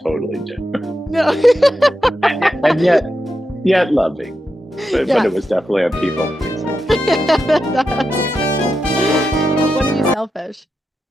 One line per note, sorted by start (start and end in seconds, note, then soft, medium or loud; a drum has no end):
0.09 0.50 G#2 medium
0.09 0.35 G4 medium
0.09 concert bass drum medium
0.33 0.42 A#3 soft
0.33 0.42 D4 soft
0.33 0.42 F4 soft
0.33 0.57 F4 medium
0.33 0.43 A#4 soft
0.33 snare soft
0.57 0.98 G#2 medium
0.57 0.84 D#4 medium
0.57 concert bass drum medium
0.82 0.91 A#3 soft
0.82 1.08 D4 medium
0.82 0.91 D4 soft
0.82 0.91 F4 soft
0.82 0.91 A#4 soft
0.82 snare soft
1.06 1.47 G2 medium
1.06 1.78 D#4 medium
1.06 concert bass drum medium
1.31 1.40 A#3 soft
1.31 1.40 D#4 medium
1.31 1.40 G4 medium
1.31 1.40 A#4 soft
1.31 snare soft
1.55 1.96 G2 medium
1.55 concert bass drum medium
1.78 1.88 A#3 soft
1.78 1.90 C4 medium
1.78 1.88 D#4 soft
1.78 1.88 G4 soft
1.78 1.88 A#4 soft
1.78 snare soft
2.03 2.44 G#2 medium
2.03 2.15 D#4 medium
2.03 concert bass drum medium
2.28 2.37 G#3 soft
2.28 2.39 D4 medium
2.28 2.37 D#4 soft
2.28 2.37 C5 soft
2.28 snare soft
2.52 2.93 D#2 medium
2.52 2.78 C4 medium
2.52 concert bass drum medium
2.76 2.85 G#3 soft
2.76 3.01 A#3 medium
2.76 2.86 D#4 soft
2.76 2.85 C5 soft
2.76 snare soft
3.01 3.42 A2 medium
3.01 3.71 C4 medium
3.01 concert bass drum medium
3.25 3.34 C4 soft
3.25 3.34 D#4 soft
3.25 3.34 F4 soft
3.25 3.34 C5 soft
3.25 snare soft
3.49 3.90 A#2 soft
3.49 concert bass drum medium
3.74 3.86 F3 soft
3.74 3.83 G#3 soft
3.74 3.83 D4 soft
3.74 3.83 F4 soft
3.74 3.83 A#4 soft
3.74 snare soft
3.98 4.39 D#2 soft
3.98 5.41 D#3 soft
3.98 concert bass drum medium
4.22 4.31 G3 soft
4.22 4.31 D#4 soft
4.22 4.31 G4 soft
4.22 4.32 A#4 soft
4.22 snare soft
4.47 4.87 A#1 soft
4.47 concert bass drum medium
4.71 4.80 G3 soft
4.71 4.80 D#4 soft
4.71 4.80 G4 soft
4.71 4.80 A#4 soft
4.71 snare soft
4.95 5.36 D#2 soft
4.95 concert bass drum medium
4.95 snare soft
5.20 5.29 G3 soft
5.20 5.28 D#4 soft
5.20 5.29 G4 soft
5.20 5.29 A#4 soft
5.43 5.84 A#1 medium
5.43 concert bass drum medium
5.43 snare soft
5.68 5.77 G3 soft
5.68 5.77 D#4 soft
5.68 5.77 G4 soft
5.68 5.77 A#4 soft
5.91 6.33 D#2 medium
5.91 6.15 D#5 loud
5.91 6.15 D#6 loud
5.91 concert bass drum medium
5.91 crash medium
6.16 6.25 G3 medium
6.16 6.26 G3 medium
6.16 6.26 A#3 medium
6.16 6.25 D#4 medium
6.16 6.28 D5 loud
6.16 6.39 D6 medium
6.16 snare medium
6.40 6.77 A#1 medium
6.40 6.87 D#4 medium
6.40 6.52 C5 loud
6.40 6.46 C6 loud
6.40 concert bass drum medium
6.40 snare medium
6.64 6.74 G3 medium
6.64 6.74 A#3 medium
6.64 6.74 D#4 medium
6.64 6.77 A#4 loud
6.64 6.70 A#5 medium
6.77 snare medium
6.89 7.30 D#2 medium
6.89 7.89 C4 loud
6.89 7.59 C5 loud
6.89 7.58 C6 loud
6.89 concert bass drum medium
6.89 snare medium
7.13 7.22 G3 medium
7.13 7.23 G3 medium
7.13 7.22 A#3 medium
7.13 7.23 A#3 medium
7.13 7.23 D#4 medium
7.13 snare medium
7.26 snare medium
7.38 7.78 A#1 medium
7.38 concert bass drum medium
7.38 snare medium
7.61 7.71 G3 medium
7.61 7.71 A#3 medium
7.61 7.72 D#4 medium
7.61 7.74 A#4 medium
7.61 7.67 A#5 medium
7.61 snare medium
7.85 8.27 D2 medium
7.85 8.35 B3 medium
7.85 7.97 G4 loud
7.85 8.11 G5 medium
7.85 concert bass drum medium
7.85 crash soft
8.10 8.19 F3 medium
8.10 8.20 G3 medium
8.10 8.19 B3 medium
8.10 8.20 B3 medium
8.10 8.20 F4 medium
8.10 8.33 B4 loud
8.10 8.34 B5 medium
8.10 snare medium
8.34 8.75 D2 loud
8.34 8.86 D4 loud
8.34 8.59 G4 loud
8.34 8.57 G5 loud
8.34 concert bass drum medium
8.34 snare medium
8.58 8.68 F3 medium
8.58 8.68 G3 medium
8.58 8.68 B3 medium
8.58 8.68 F4 medium
8.58 8.70 G#4 loud
8.58 8.64 G#5 loud
8.72 snare medium
8.83 9.24 C2 loud
8.83 9.32 D#4 loud
8.83 9.52 G4 loud
8.83 9.58 G5 loud
8.83 concert bass drum medium
8.83 snare medium
9.07 9.17 D#3 loud
9.07 9.16 G3 medium
9.07 9.16 C4 medium
9.07 9.17 C4 loud
9.07 9.16 D#4 medium
9.07 snare medium
9.20 snare medium
9.31 9.72 G1 loud
9.31 9.77 D#4 loud
9.31 concert bass drum medium
9.31 snare medium
9.55 9.64 D#3 medium
9.55 9.65 G3 medium
9.55 9.64 C4 medium
9.55 9.65 C4 medium
9.55 9.79 D#4 loud
9.55 9.65 D#4 medium
9.55 9.79 D#5 loud
9.55 snare medium
9.79 10.14 G#1 loud
9.79 10.14 C4 loud
9.79 9.91 D#5 loud
9.79 9.85 D#6 loud
9.79 concert bass drum loud
9.79 crash soft
10.04 10.13 F3 loud
10.04 10.14 G#3 loud
10.04 10.13 C4 medium
10.04 10.13 C4 loud
10.04 10.14 F4 loud
10.04 10.14 D5 loud
10.04 10.10 D6 loud
10.04 snare medium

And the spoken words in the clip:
totally genuine, no and yet, yet loving. But, but it was definitely a people pleasing. Yeah. that's great when are you selfish